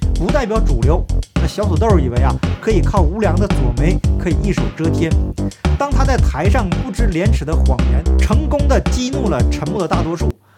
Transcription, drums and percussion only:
0.02 kick medium
0.02 closed hi-hat medium
0.16 closed hi-hat medium
0.29 snare loud
0.29 closed hi-hat medium
0.56 closed hi-hat medium
0.69 closed hi-hat medium
0.83 kick loud
0.83 closed hi-hat loud
1.09 closed hi-hat medium
1.23 closed hi-hat medium
1.36 snare loud
1.36 closed hi-hat medium
1.63 closed hi-hat medium
1.76 kick medium
1.76 closed hi-hat medium
1.90 kick loud
1.90 closed hi-hat medium
2.16 kick loud
2.16 snare soft
2.16 closed hi-hat medium
2.30 closed hi-hat medium
2.43 snare loud
2.43 closed hi-hat medium
2.70 closed hi-hat medium
2.83 closed hi-hat medium
2.97 kick loud
2.97 closed hi-hat loud
3.24 closed hi-hat medium
3.37 closed hi-hat medium
3.50 snare loud
3.50 closed hi-hat medium
3.77 closed hi-hat medium
3.91 closed hi-hat medium
4.04 kick loud
4.04 closed hi-hat medium
4.31 kick medium
4.31 closed hi-hat medium
4.44 closed hi-hat medium
4.58 snare loud
4.58 closed hi-hat medium
4.84 closed hi-hat medium
4.98 closed hi-hat medium
5.11 kick loud
5.11 closed hi-hat medium
5.38 closed hi-hat medium
5.51 closed hi-hat medium
5.65 snare loud
5.65 closed hi-hat medium
5.92 closed hi-hat medium
6.05 kick medium
6.05 closed hi-hat medium
6.18 kick loud
6.18 closed hi-hat medium
6.45 kick loud
6.45 snare soft
6.45 closed hi-hat medium
6.59 closed hi-hat medium
6.72 snare loud
6.72 closed hi-hat medium
6.99 closed hi-hat medium
7.12 closed hi-hat medium
7.26 kick loud
7.26 closed hi-hat loud
7.52 closed hi-hat medium
7.66 closed hi-hat medium
7.79 snare loud
7.79 closed hi-hat medium
8.06 closed hi-hat medium
8.19 closed hi-hat medium
8.33 kick loud
8.33 closed hi-hat medium
8.59 kick medium
8.59 closed hi-hat medium
8.73 closed hi-hat medium
8.86 snare loud
8.86 closed hi-hat medium
9.13 closed hi-hat medium
9.26 closed hi-hat medium
9.40 kick loud
9.40 closed hi-hat loud
9.66 closed hi-hat medium
9.80 closed hi-hat medium
9.93 snare loud
9.93 closed hi-hat medium
10.20 closed hi-hat medium

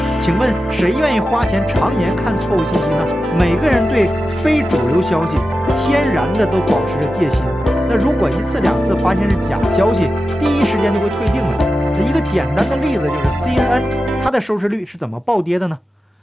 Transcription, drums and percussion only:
0.12 closed hi-hat soft
0.44 closed hi-hat medium
0.77 snare loud
0.77 closed hi-hat medium
1.11 closed hi-hat soft
1.42 kick medium
1.42 closed hi-hat medium
1.76 kick medium
1.76 closed hi-hat medium
2.10 closed hi-hat soft
2.41 closed hi-hat medium
2.74 snare loud
2.74 closed hi-hat medium
3.08 closed hi-hat soft
3.40 kick medium
3.40 closed hi-hat medium
3.73 kick medium
3.73 closed hi-hat medium
4.07 closed hi-hat soft
4.39 closed hi-hat medium
4.71 snare loud
4.71 closed hi-hat medium
5.05 closed hi-hat soft
5.37 kick medium
5.37 closed hi-hat medium
5.70 kick loud
5.70 closed hi-hat medium
6.03 closed hi-hat soft
6.35 closed hi-hat medium
6.68 snare loud
6.68 closed hi-hat medium
7.02 closed hi-hat soft
7.33 kick medium
7.33 closed hi-hat medium
7.66 kick medium
7.66 closed hi-hat medium
8.00 closed hi-hat soft
8.32 closed hi-hat medium
8.65 snare loud
8.65 closed hi-hat medium
8.99 closed hi-hat soft
9.30 kick medium
9.30 closed hi-hat medium
9.63 kick medium
9.63 closed hi-hat medium
9.97 closed hi-hat soft
10.28 closed hi-hat medium
10.61 snare loud
10.61 closed hi-hat medium
10.95 closed hi-hat medium
11.27 kick medium
11.27 closed hi-hat medium
11.60 kick medium
11.60 closed hi-hat medium
11.94 closed hi-hat soft
12.25 closed hi-hat medium
12.58 snare loud
12.58 closed hi-hat medium
12.93 closed hi-hat soft
13.24 kick medium
13.24 closed hi-hat medium
13.57 kick loud
13.57 closed hi-hat medium
13.91 closed hi-hat soft
14.23 closed hi-hat medium

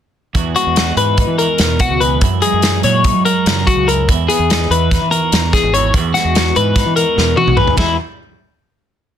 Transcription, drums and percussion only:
0.35 kick medium
0.35 closed hi-hat medium
0.56 closed hi-hat medium
0.76 snare loud
0.76 closed hi-hat medium
0.97 closed hi-hat medium
1.18 kick loud
1.18 closed hi-hat medium
1.39 closed hi-hat medium
1.58 snare medium
1.58 closed hi-hat medium
1.79 kick medium
1.79 closed hi-hat medium
2.01 closed hi-hat medium
2.21 kick loud
2.21 closed hi-hat medium
2.42 closed hi-hat medium
2.62 snare medium
2.62 closed hi-hat medium
2.83 closed hi-hat medium
3.04 kick medium
3.04 closed hi-hat medium
3.26 closed hi-hat soft
3.46 snare loud
3.46 closed hi-hat medium
3.67 kick medium
3.67 closed hi-hat medium
3.89 closed hi-hat medium
4.09 kick medium
4.09 closed hi-hat medium
4.29 closed hi-hat medium
4.50 snare loud
4.50 closed hi-hat medium
4.71 closed hi-hat medium
4.91 kick loud
4.91 snare soft
4.91 closed hi-hat medium
5.12 closed hi-hat medium
5.32 snare loud
5.32 closed hi-hat medium
5.53 kick medium
5.53 snare soft
5.53 closed hi-hat medium
5.74 closed hi-hat medium
5.94 kick loud
5.94 closed hi-hat medium
6.15 snare soft
6.15 closed hi-hat medium
6.35 snare loud
6.35 closed hi-hat medium
6.56 closed hi-hat medium
6.76 kick loud
6.76 snare soft
6.76 closed hi-hat medium
6.97 closed hi-hat medium
7.18 snare medium
7.37 high tom medium
7.48 mid tom medium
7.57 mid tom medium
7.67 floor tom medium
7.78 kick medium
7.78 snare medium
7.78 ride bell medium

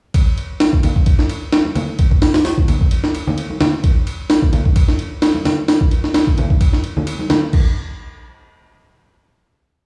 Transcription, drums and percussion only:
0.14 kick loud
0.14 ride medium
0.38 ride medium
0.60 snare loud
0.60 open hi-hat medium
0.73 kick loud
0.83 ride medium
0.83 low conga medium
0.96 kick medium
1.06 kick loud
1.06 ride medium
1.19 snare soft
1.29 ride medium
1.53 snare loud
1.53 ride medium
1.65 high conga medium
1.75 ride medium
1.75 low conga loud
1.99 kick loud
1.99 ride medium
2.11 kick medium
2.22 snare loud
2.22 open hi-hat medium
2.34 snare loud
2.34 open hi-hat medium
2.45 snare loud
2.45 open hi-hat medium
2.58 kick loud
2.68 ride medium
2.68 low conga medium
2.81 kick loud
2.91 ride loud
3.04 snare medium
3.15 ride medium
3.27 low conga loud
3.38 ride medium
3.50 high conga medium
3.61 snare loud
3.61 ride medium
3.61 low conga loud
3.84 kick loud
3.84 ride medium
4.07 ride medium
4.30 snare loud
4.30 open hi-hat medium
4.42 kick loud
4.53 ride medium
4.53 low conga medium
4.65 kick loud
4.76 kick loud
4.76 ride medium
4.88 snare soft
4.99 ride medium
5.22 snare loud
5.22 ride medium
5.34 high conga medium
5.45 snare loud
5.45 open hi-hat medium
5.45 low conga medium
5.68 snare loud
5.68 open hi-hat medium
5.81 kick loud
5.91 ride medium
6.04 snare soft
6.14 snare loud
6.14 ride medium
6.27 kick medium
6.38 ride medium
6.38 low conga medium
6.50 kick loud
6.61 kick loud
6.61 ride medium
6.73 snare soft
6.84 ride medium
6.97 low conga medium
7.07 ride loud
7.19 high conga medium
7.30 snare loud
7.30 ride medium
7.30 low conga medium
7.53 kick loud
7.53 crash medium

